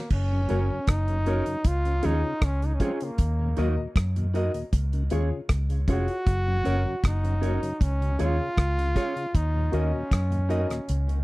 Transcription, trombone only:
0.13 0.91 C#4 medium
0.89 1.68 D#4 loud
1.67 2.07 F4 loud
2.05 2.46 D#4 loud
2.44 2.67 C#4 loud
2.66 2.76 D#4 medium
2.75 2.85 C#4 medium
2.83 2.95 C4 medium
2.93 3.06 C#4 medium
3.04 3.79 A#3 medium
5.92 7.01 F#4 loud
7.06 7.84 D#4 medium
7.82 8.22 C#4 loud
8.21 9.37 F4 loud
9.36 9.76 D#4 loud
9.74 11.24 C#4 medium

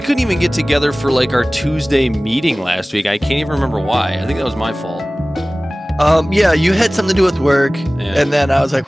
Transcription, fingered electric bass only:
0.19 0.34 G#1 medium
0.36 0.67 A1 loud
0.91 1.06 A1 medium
1.09 1.39 G#1 loud
1.62 2.23 C#2 medium
3.22 3.84 D2 loud
3.93 4.24 F#2 loud
4.47 4.62 C#2 loud
5.02 muted fingered electric bass stroke soft
5.19 5.34 D2 medium
5.38 5.68 E2 medium
5.90 6.05 D2 loud
6.08 6.79 E2 loud
6.79 7.10 F#2 medium
7.33 7.48 E2 loud
7.69 7.84 E3 loud
7.86 8.01 B2 medium
8.05 8.20 E2 medium
8.23 muted fingered electric bass stroke medium
8.41 8.60 E2 loud
8.59 8.84 E3 medium

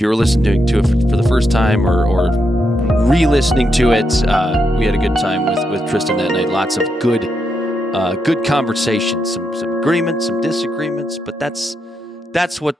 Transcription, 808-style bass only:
0.23 0.82 A#1 loud
0.84 1.17 A#1 loud
1.16 1.25 A#2 loud
1.25 1.68 A#1 loud
1.66 1.79 A#2 medium
1.77 1.87 A#1 loud
1.87 2.61 A#1 loud
2.60 2.76 A#2 loud
2.75 2.89 A#1 medium
2.90 3.49 A#1 loud
3.51 3.91 D#1 loud
4.13 4.33 D#1 loud
4.54 4.97 D#1 loud
4.95 5.15 A#1 medium

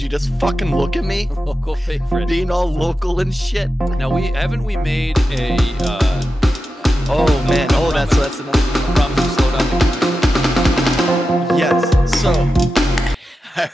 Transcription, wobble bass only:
0.00 5.14 F1 medium
5.16 5.90 F1 loud
6.01 6.42 F1 medium
6.85 7.59 F1 loud
7.70 7.89 F#1 loud
7.91 8.10 D#1 medium
8.54 9.28 F1 loud
9.39 9.80 F1 medium
10.23 10.97 F1 loud
11.92 12.67 F1 loud
12.77 13.14 F1 medium

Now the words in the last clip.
you just fucking look at me? local favorite? Being all local and shit. now we haven't we made a uh, Oh man. a oh, promi- that's so that's another a promise to slow down the cursing. Yes. So I